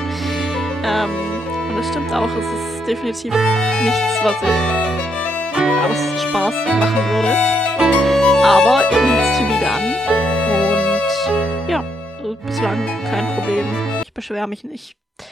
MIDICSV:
0, 0, Header, 1, 5, 480
1, 0, Start_track
1, 0, Key_signature, 3, "major"
1, 0, Tempo, 613497
1, 660, Time_signature, 4, 2, 24, 8
1, 2582, Tempo, 561272
1, 7382, Tempo, 586510
1, 10262, Tempo, 570885
1, 11606, End_track
2, 0, Start_track
2, 0, Title_t, "Violin"
2, 0, Program_c, 0, 40
2, 173, Note_on_c, 0, 74, 71
2, 424, Note_on_c, 0, 71, 61
2, 436, Note_off_c, 0, 74, 0
2, 542, Note_on_c, 0, 73, 52
2, 554, Note_off_c, 0, 71, 0
2, 656, Note_off_c, 0, 73, 0
2, 660, Note_on_c, 0, 73, 72
2, 1145, Note_on_c, 0, 71, 56
2, 1157, Note_off_c, 0, 73, 0
2, 2348, Note_off_c, 0, 71, 0
2, 2698, Note_on_c, 0, 81, 90
2, 2814, Note_off_c, 0, 81, 0
2, 2821, Note_on_c, 0, 78, 95
2, 2942, Note_on_c, 0, 80, 91
2, 2955, Note_off_c, 0, 78, 0
2, 3073, Note_on_c, 0, 78, 95
2, 3086, Note_off_c, 0, 80, 0
2, 3307, Note_off_c, 0, 78, 0
2, 3312, Note_on_c, 0, 76, 87
2, 3359, Note_off_c, 0, 76, 0
2, 3422, Note_on_c, 0, 74, 81
2, 3471, Note_off_c, 0, 74, 0
2, 3544, Note_on_c, 0, 73, 82
2, 3663, Note_on_c, 0, 74, 84
2, 3676, Note_off_c, 0, 73, 0
2, 3779, Note_on_c, 0, 76, 93
2, 3792, Note_off_c, 0, 74, 0
2, 3904, Note_on_c, 0, 74, 85
2, 3917, Note_off_c, 0, 76, 0
2, 4014, Note_off_c, 0, 74, 0
2, 4020, Note_on_c, 0, 73, 92
2, 4068, Note_off_c, 0, 73, 0
2, 4145, Note_on_c, 0, 74, 78
2, 4254, Note_on_c, 0, 76, 86
2, 4267, Note_off_c, 0, 74, 0
2, 4482, Note_off_c, 0, 76, 0
2, 4487, Note_on_c, 0, 74, 95
2, 4538, Note_off_c, 0, 74, 0
2, 4611, Note_on_c, 0, 71, 78
2, 4750, Note_on_c, 0, 73, 82
2, 4763, Note_off_c, 0, 71, 0
2, 4978, Note_off_c, 0, 73, 0
2, 4983, Note_on_c, 0, 74, 92
2, 5339, Note_off_c, 0, 74, 0
2, 5342, Note_on_c, 0, 76, 87
2, 5453, Note_off_c, 0, 76, 0
2, 5458, Note_on_c, 0, 78, 103
2, 5508, Note_off_c, 0, 78, 0
2, 5586, Note_on_c, 0, 76, 90
2, 5634, Note_off_c, 0, 76, 0
2, 5709, Note_on_c, 0, 73, 89
2, 5777, Note_off_c, 0, 73, 0
2, 5939, Note_on_c, 0, 78, 112
2, 6307, Note_on_c, 0, 76, 86
2, 6320, Note_off_c, 0, 78, 0
2, 6412, Note_off_c, 0, 76, 0
2, 6417, Note_on_c, 0, 81, 112
2, 6465, Note_off_c, 0, 81, 0
2, 6536, Note_on_c, 0, 85, 103
2, 6604, Note_off_c, 0, 85, 0
2, 6785, Note_on_c, 0, 83, 97
2, 6895, Note_off_c, 0, 83, 0
2, 6900, Note_on_c, 0, 81, 108
2, 7253, Note_off_c, 0, 81, 0
2, 7259, Note_on_c, 0, 76, 88
2, 7373, Note_off_c, 0, 76, 0
2, 7378, Note_on_c, 0, 74, 100
2, 7425, Note_off_c, 0, 74, 0
2, 7490, Note_on_c, 0, 76, 93
2, 7607, Note_on_c, 0, 78, 103
2, 7620, Note_off_c, 0, 76, 0
2, 7848, Note_off_c, 0, 78, 0
2, 7860, Note_on_c, 0, 81, 94
2, 7957, Note_off_c, 0, 81, 0
2, 7962, Note_on_c, 0, 80, 81
2, 8080, Note_on_c, 0, 78, 82
2, 8092, Note_off_c, 0, 80, 0
2, 8315, Note_on_c, 0, 76, 90
2, 8327, Note_off_c, 0, 78, 0
2, 10012, Note_off_c, 0, 76, 0
2, 10375, Note_on_c, 0, 81, 70
2, 10442, Note_off_c, 0, 81, 0
2, 10630, Note_on_c, 0, 80, 70
2, 10677, Note_off_c, 0, 80, 0
2, 10756, Note_on_c, 0, 78, 73
2, 11104, Note_on_c, 0, 74, 65
2, 11117, Note_off_c, 0, 78, 0
2, 11221, Note_on_c, 0, 73, 63
2, 11233, Note_off_c, 0, 74, 0
2, 11341, Note_off_c, 0, 73, 0
2, 11355, Note_on_c, 0, 74, 64
2, 11400, Note_off_c, 0, 74, 0
2, 11482, Note_on_c, 0, 76, 72
2, 11606, Note_off_c, 0, 76, 0
2, 11606, End_track
3, 0, Start_track
3, 0, Title_t, "Violin"
3, 0, Program_c, 1, 40
3, 0, Note_on_c, 1, 69, 57
3, 171, Note_off_c, 1, 69, 0
3, 176, Note_on_c, 1, 69, 49
3, 648, Note_off_c, 1, 69, 0
3, 658, Note_on_c, 1, 69, 49
3, 1136, Note_off_c, 1, 69, 0
3, 1148, Note_on_c, 1, 69, 46
3, 1627, Note_on_c, 1, 68, 49
3, 1638, Note_off_c, 1, 69, 0
3, 2417, Note_off_c, 1, 68, 0
3, 2583, Note_on_c, 1, 69, 92
3, 3513, Note_off_c, 1, 69, 0
3, 3553, Note_on_c, 1, 66, 78
3, 4023, Note_on_c, 1, 64, 62
3, 4036, Note_off_c, 1, 66, 0
3, 4493, Note_off_c, 1, 64, 0
3, 4498, Note_on_c, 1, 62, 80
3, 5477, Note_on_c, 1, 64, 83
3, 5490, Note_off_c, 1, 62, 0
3, 6412, Note_off_c, 1, 64, 0
3, 6417, Note_on_c, 1, 73, 97
3, 7360, Note_off_c, 1, 73, 0
3, 7382, Note_on_c, 1, 71, 90
3, 7857, Note_on_c, 1, 69, 79
3, 7870, Note_off_c, 1, 71, 0
3, 8332, Note_on_c, 1, 73, 82
3, 8344, Note_off_c, 1, 69, 0
3, 10020, Note_off_c, 1, 73, 0
3, 10269, Note_on_c, 1, 69, 61
3, 11193, Note_off_c, 1, 69, 0
3, 11224, Note_on_c, 1, 69, 63
3, 11606, Note_off_c, 1, 69, 0
3, 11606, End_track
4, 0, Start_track
4, 0, Title_t, "Viola"
4, 0, Program_c, 2, 41
4, 0, Note_on_c, 2, 62, 54
4, 164, Note_off_c, 2, 62, 0
4, 169, Note_on_c, 2, 62, 50
4, 653, Note_on_c, 2, 64, 48
4, 665, Note_off_c, 2, 62, 0
4, 1133, Note_off_c, 2, 64, 0
4, 1138, Note_on_c, 2, 64, 49
4, 1618, Note_off_c, 2, 64, 0
4, 1624, Note_on_c, 2, 64, 47
4, 2400, Note_off_c, 2, 64, 0
4, 2593, Note_on_c, 2, 69, 68
4, 2815, Note_off_c, 2, 69, 0
4, 3560, Note_on_c, 2, 69, 68
4, 3774, Note_off_c, 2, 69, 0
4, 4497, Note_on_c, 2, 66, 70
4, 4723, Note_off_c, 2, 66, 0
4, 5453, Note_on_c, 2, 64, 67
4, 5681, Note_off_c, 2, 64, 0
4, 6422, Note_on_c, 2, 64, 78
4, 6642, Note_off_c, 2, 64, 0
4, 7392, Note_on_c, 2, 69, 75
4, 7605, Note_off_c, 2, 69, 0
4, 8334, Note_on_c, 2, 69, 64
4, 8551, Note_off_c, 2, 69, 0
4, 9300, Note_on_c, 2, 68, 52
4, 9520, Note_off_c, 2, 68, 0
4, 10268, Note_on_c, 2, 61, 48
4, 10384, Note_on_c, 2, 64, 43
4, 10396, Note_off_c, 2, 61, 0
4, 10507, Note_on_c, 2, 61, 43
4, 10519, Note_off_c, 2, 64, 0
4, 10622, Note_on_c, 2, 64, 44
4, 10634, Note_off_c, 2, 61, 0
4, 10743, Note_off_c, 2, 64, 0
4, 10748, Note_on_c, 2, 61, 46
4, 10855, Note_on_c, 2, 64, 44
4, 10868, Note_off_c, 2, 61, 0
4, 10980, Note_on_c, 2, 61, 43
4, 10993, Note_off_c, 2, 64, 0
4, 11104, Note_on_c, 2, 64, 42
4, 11117, Note_off_c, 2, 61, 0
4, 11220, Note_off_c, 2, 64, 0
4, 11225, Note_on_c, 2, 61, 43
4, 11335, Note_on_c, 2, 64, 46
4, 11347, Note_off_c, 2, 61, 0
4, 11451, Note_on_c, 2, 61, 43
4, 11464, Note_off_c, 2, 64, 0
4, 11575, Note_on_c, 2, 64, 44
4, 11587, Note_off_c, 2, 61, 0
4, 11606, Note_off_c, 2, 64, 0
4, 11606, End_track
5, 0, Start_track
5, 0, Title_t, "Cello"
5, 0, Program_c, 3, 42
5, 0, Note_on_c, 3, 41, 62
5, 654, Note_on_c, 3, 40, 52
5, 665, Note_off_c, 3, 41, 0
5, 2417, Note_off_c, 3, 40, 0
5, 2575, Note_on_c, 3, 45, 80
5, 2985, Note_off_c, 3, 45, 0
5, 3543, Note_on_c, 3, 40, 77
5, 3940, Note_off_c, 3, 40, 0
5, 4491, Note_on_c, 3, 50, 75
5, 4899, Note_off_c, 3, 50, 0
5, 5468, Note_on_c, 3, 45, 78
5, 5864, Note_off_c, 3, 45, 0
5, 6416, Note_on_c, 3, 37, 85
5, 6814, Note_off_c, 3, 37, 0
5, 7375, Note_on_c, 3, 38, 83
5, 7771, Note_off_c, 3, 38, 0
5, 8319, Note_on_c, 3, 40, 68
5, 8721, Note_off_c, 3, 40, 0
5, 9284, Note_on_c, 3, 40, 63
5, 9689, Note_off_c, 3, 40, 0
5, 10250, Note_on_c, 3, 45, 62
5, 10682, Note_off_c, 3, 45, 0
5, 10736, Note_on_c, 3, 45, 59
5, 11161, Note_off_c, 3, 45, 0
5, 11222, Note_on_c, 3, 45, 59
5, 11606, Note_off_c, 3, 45, 0
5, 11606, End_track
0, 0, End_of_file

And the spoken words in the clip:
Ähm, und es stimmt auch, es ist definitiv nichts, was ich aus Spaß machen würde. Aber it needs to be done. Und ja, also bislang kein Problem. Ich beschwere mich nicht.